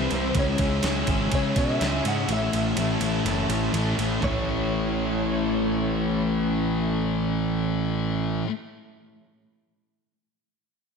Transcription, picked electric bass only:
0.12 0.31 C2 medium
0.35 0.54 C#2 loud
0.60 0.79 C#2 medium
0.84 1.03 C#2 loud
1.08 1.27 G#1 medium
1.32 1.51 C#3 medium
1.57 1.76 B2 medium
1.81 2.00 C#2 loud
2.05 2.24 G#2 loud
2.29 2.48 A1 loud
2.54 2.73 A1 medium
2.77 2.96 A1 loud
3.01 3.20 A1 medium
3.25 3.44 F#1 medium
3.50 3.69 A1 medium
3.74 3.93 A1 loud
3.99 4.18 A1 medium
4.23 8.42 A1 loud

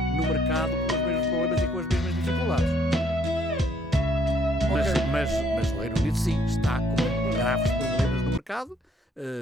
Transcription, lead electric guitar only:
0.00 0.24 F#5 medium
0.24 0.57 D#5 medium
0.57 0.88 C#5 medium
0.90 1.62 D#5 medium
2.28 2.61 B4 medium
2.61 2.91 C#5 medium
2.95 3.57 E5 medium
3.93 5.59 E5 loud
7.01 7.31 C#5 medium
7.36 7.65 D#5 loud
7.70 7.99 E5 loud
8.05 8.38 B4 medium

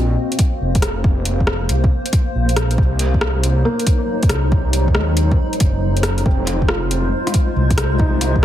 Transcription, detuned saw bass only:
0.00 0.17 A#1 loud
0.61 1.69 F1 medium
1.70 1.90 C2 medium
2.35 2.77 A#1 loud
2.78 3.64 C2 medium
4.30 4.97 C2 medium
4.95 5.16 D#2 medium
5.17 5.38 D#2 medium
5.61 6.25 F#1 medium
6.26 7.12 F1 loud
7.56 8.45 C2 medium

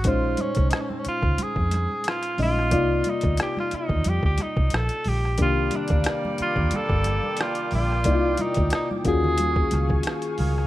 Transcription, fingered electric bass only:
0.06 0.35 A#1 loud
0.57 0.71 C2 medium
1.06 muted fingered electric bass stroke soft
1.23 1.37 C#2 medium
1.39 muted fingered electric bass stroke soft
1.57 1.86 F2 medium
2.39 2.72 A#1 medium
2.72 3.01 C2 loud
3.24 3.37 D2 medium
3.73 muted fingered electric bass stroke soft
3.90 4.03 D#2 medium
4.06 4.21 F2 medium
4.24 4.37 D2 medium
4.57 4.70 C2 medium
4.74 4.88 A#1 medium
5.07 5.39 A#1 medium
5.39 5.68 C2 medium
5.91 6.04 D2 medium
6.40 muted fingered electric bass stroke soft
6.57 6.70 D#2 medium
6.74 muted fingered electric bass stroke soft
6.90 7.19 G1 medium
7.73 8.06 A#1 medium
8.06 8.35 C2 loud
8.58 8.71 D2 loud
9.06 9.64 D#2 loud
9.73 10.02 C#2 medium
10.40 10.66 C#2 medium

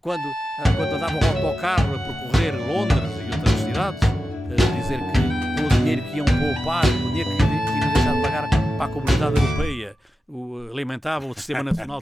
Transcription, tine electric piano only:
0.65 1.11 F#2 medium
1.21 1.44 C#2 medium
1.78 2.01 F#2 medium
2.34 2.68 F#2 medium
2.76 2.87 A2 medium
2.90 3.36 F#2 medium
3.46 3.69 A2 medium
4.02 4.25 F#2 medium
4.58 4.93 F#2 medium
5.00 5.12 F#2 medium
5.15 5.61 E2 medium
5.71 5.94 B2 loud
6.27 6.50 E2 medium
6.83 7.18 E2 medium
7.26 7.37 G2 loud
7.39 7.86 A2 medium
7.96 8.19 E2 medium
8.52 8.75 A2 medium
8.80 9.06 A1 medium
9.08 9.34 B1 medium
9.37 9.63 D2 medium

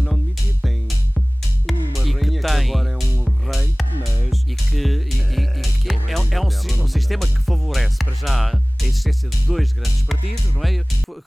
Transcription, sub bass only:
0.37 0.56 F#1 loud
0.90 1.09 F#1 loud
1.43 1.61 F#1 medium
1.95 2.14 F#1 medium
2.48 2.66 F#1 medium
3.01 3.19 F#1 loud
3.53 3.72 F#1 medium
4.06 4.24 F#1 medium
4.59 4.77 F#1 loud
5.11 5.30 F#1 loud
5.64 5.82 F#1 medium
6.16 6.35 F#1 medium
6.69 6.87 F#1 loud
7.22 7.40 F#1 loud
7.74 7.93 F#1 medium
8.27 8.45 F#1 medium
8.80 8.98 F#1 medium
9.32 9.51 F#1 loud
9.85 10.03 F#1 medium
10.37 10.56 F#1 medium
10.90 11.04 F#1 loud

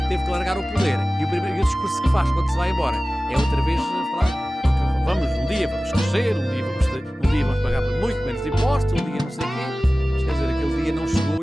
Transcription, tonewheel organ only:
0.00 4.61 A#3 medium
0.00 4.61 D4 medium
0.00 4.62 E4 medium
4.63 7.21 E3 medium
4.63 7.21 A#3 medium
4.63 7.21 D4 medium
7.23 9.81 A3 medium
7.23 9.81 B3 medium
7.23 9.81 F4 medium
9.83 11.38 E3 medium
9.83 11.38 A#3 medium
9.83 11.38 D5 medium

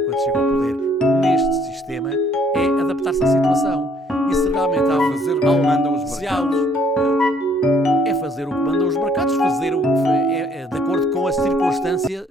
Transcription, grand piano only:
0.35 0.63 C#4 medium
1.01 1.30 C#3 medium
2.55 2.84 C#4 medium
3.22 3.50 C#3 medium
4.10 4.39 C#4 medium
4.76 5.05 C#4 medium
5.42 5.71 C#3 medium
6.30 6.59 C#4 medium
6.96 7.25 C#4 medium
7.62 7.91 C#3 medium
8.51 8.80 C#4 medium
9.17 9.46 C#4 medium
9.83 10.12 C#3 medium
10.72 11.00 C#4 medium
11.38 11.66 C#4 medium
12.04 12.07 C#3 medium

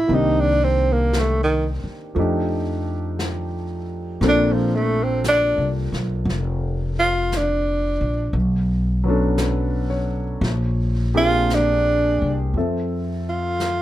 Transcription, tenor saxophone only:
0.00 0.17 E4 medium
0.15 0.42 D#4 medium
0.41 0.65 D4 medium
0.64 0.94 C4 medium
0.93 1.21 A#3 medium
1.20 1.43 A3 medium
1.44 1.66 D#3 medium
4.28 4.54 D4 medium
4.53 4.77 F3 medium
4.76 5.05 A3 medium
5.03 5.22 C4 medium
5.29 5.70 D4 loud
6.99 7.39 F4 medium
7.37 8.38 D4 medium
11.17 11.56 F4 loud
11.55 12.41 D4 loud
13.29 13.82 F4 medium

